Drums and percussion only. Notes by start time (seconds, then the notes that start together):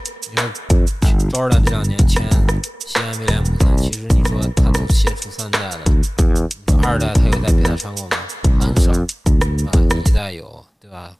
0.06 closed hi-hat, shaker
0.23 shaker
0.38 cross-stick, clap, shaker
0.55 shaker
0.70 kick, closed hi-hat, shaker
0.87 shaker
1.02 kick, shaker
1.20 shaker
1.35 closed hi-hat, shaker
1.52 kick, shaker
1.67 cross-stick, shaker
1.84 shaker
1.99 kick, closed hi-hat, shaker
2.16 cross-stick, shaker
2.31 kick, shaker
2.49 cross-stick, shaker
2.64 closed hi-hat, shaker
2.81 shaker
2.96 cross-stick, clap, shaker
3.13 shaker
3.28 cross-stick, closed hi-hat, shaker
3.45 shaker
3.60 kick, shaker
3.78 shaker
3.93 closed hi-hat, shaker
4.10 kick, shaker
4.25 cross-stick, shaker
4.42 shaker
4.57 kick, closed hi-hat, shaker
4.74 cross-stick, shaker
4.90 kick, shaker
5.07 cross-stick, shaker
5.22 closed hi-hat, shaker
5.39 shaker
5.54 cross-stick, clap, shaker
5.71 shaker
5.86 kick, closed hi-hat, shaker
6.03 shaker
6.19 kick, shaker
6.36 shaker
6.51 closed hi-hat, shaker
6.68 kick, shaker
6.83 cross-stick, shaker
7.00 shaker
7.15 kick, closed hi-hat, shaker
7.32 cross-stick, shaker
7.48 kick, shaker
7.65 cross-stick, shaker
7.80 closed hi-hat, shaker
7.97 shaker
8.12 cross-stick, clap, shaker
8.29 shaker
8.44 kick, closed hi-hat, shaker
8.61 shaker
8.77 kick, shaker
8.94 shaker
9.09 closed hi-hat, shaker
9.26 kick, shaker
9.41 cross-stick, shaker
9.58 shaker
9.73 kick, closed hi-hat, shaker
9.90 cross-stick, shaker
10.06 kick, shaker